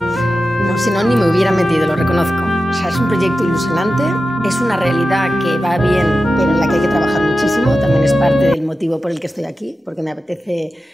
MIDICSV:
0, 0, Header, 1, 3, 480
1, 0, Start_track
1, 0, Key_signature, -1, "major"
1, 0, Tempo, 879765
1, 568, Tempo, 952381
1, 1039, Time_signature, 4, 2, 24, 8
1, 2488, Tempo, 934579
1, 3928, Tempo, 882353
1, 4409, End_track
2, 0, Start_track
2, 0, Title_t, "Cor anglais"
2, 0, Program_c, 0, 69
2, 0, Note_on_c, 0, 70, 61
2, 88, Note_on_c, 0, 72, 59
2, 96, Note_off_c, 0, 70, 0
2, 570, Note_on_c, 0, 67, 51
2, 578, Note_off_c, 0, 72, 0
2, 1036, Note_off_c, 0, 67, 0
2, 1039, Note_on_c, 0, 67, 53
2, 1532, Note_on_c, 0, 65, 41
2, 1539, Note_off_c, 0, 67, 0
2, 2252, Note_off_c, 0, 65, 0
2, 2255, Note_on_c, 0, 65, 46
2, 2489, Note_on_c, 0, 67, 49
2, 2497, Note_off_c, 0, 65, 0
2, 2880, Note_off_c, 0, 67, 0
2, 2967, Note_on_c, 0, 68, 61
2, 3197, Note_off_c, 0, 68, 0
2, 3204, Note_on_c, 0, 70, 57
2, 3435, Note_on_c, 0, 68, 65
2, 3443, Note_off_c, 0, 70, 0
2, 3927, Note_on_c, 0, 73, 72
2, 3935, Note_off_c, 0, 68, 0
2, 4409, Note_off_c, 0, 73, 0
2, 4409, End_track
3, 0, Start_track
3, 0, Title_t, "Grand piano"
3, 0, Program_c, 1, 0
3, 0, Control_c, 1, 64, 127
3, 0, Note_on_c, 1, 39, 42
3, 0, Note_on_c, 1, 46, 30
3, 0, Note_on_c, 1, 53, 31
3, 0, Note_on_c, 1, 55, 33
3, 64, Note_off_c, 1, 39, 0
3, 85, Note_off_c, 1, 46, 0
3, 85, Note_on_c, 1, 46, 29
3, 228, Note_off_c, 1, 53, 0
3, 324, Note_off_c, 1, 55, 0
3, 324, Note_on_c, 1, 55, 30
3, 469, Note_off_c, 1, 46, 0
3, 572, Note_on_c, 1, 46, 29
3, 706, Note_off_c, 1, 55, 0
3, 799, Note_on_c, 1, 53, 30
3, 944, Note_off_c, 1, 46, 0
3, 1039, Note_off_c, 1, 53, 0
3, 1040, Note_on_c, 1, 41, 36
3, 1048, Control_c, 1, 64, 0
3, 1151, Control_c, 1, 64, 127
3, 1283, Note_on_c, 1, 57, 28
3, 1527, Note_on_c, 1, 48, 27
3, 1675, Note_off_c, 1, 57, 0
3, 1773, Note_on_c, 1, 55, 27
3, 1917, Note_off_c, 1, 48, 0
3, 1994, Note_off_c, 1, 41, 0
3, 2013, Note_on_c, 1, 48, 26
3, 2157, Note_off_c, 1, 55, 0
3, 2249, Note_on_c, 1, 57, 27
3, 2394, Note_off_c, 1, 48, 0
3, 2484, Note_on_c, 1, 48, 28
3, 2632, Note_off_c, 1, 57, 0
3, 2730, Note_on_c, 1, 55, 28
3, 2873, Note_off_c, 1, 48, 0
3, 2965, Note_on_c, 1, 37, 43
3, 2969, Note_off_c, 1, 55, 0
3, 2980, Control_c, 1, 64, 0
3, 3077, Control_c, 1, 64, 127
3, 3084, Note_on_c, 1, 44, 33
3, 3203, Note_on_c, 1, 60, 35
3, 3272, Note_off_c, 1, 44, 0
3, 3318, Note_on_c, 1, 63, 36
3, 3391, Note_off_c, 1, 60, 0
3, 3431, Note_on_c, 1, 65, 37
3, 3508, Note_off_c, 1, 63, 0
3, 3556, Note_on_c, 1, 63, 37
3, 3629, Note_off_c, 1, 65, 0
3, 3679, Note_on_c, 1, 65, 38
3, 3757, Note_off_c, 1, 63, 0
3, 3806, Note_on_c, 1, 63, 38
3, 3879, Note_off_c, 1, 65, 0
3, 3906, Note_off_c, 1, 37, 0
3, 3927, Note_on_c, 1, 37, 44
3, 3928, Note_off_c, 1, 63, 0
3, 3939, Control_c, 1, 64, 0
3, 4047, Control_c, 1, 64, 127
3, 4050, Note_on_c, 1, 49, 35
3, 4171, Note_on_c, 1, 58, 35
3, 4243, Note_off_c, 1, 49, 0
3, 4288, Note_on_c, 1, 60, 36
3, 4361, Note_off_c, 1, 58, 0
3, 4409, Note_off_c, 1, 37, 0
3, 4409, Note_off_c, 1, 60, 0
3, 4409, End_track
0, 0, End_of_file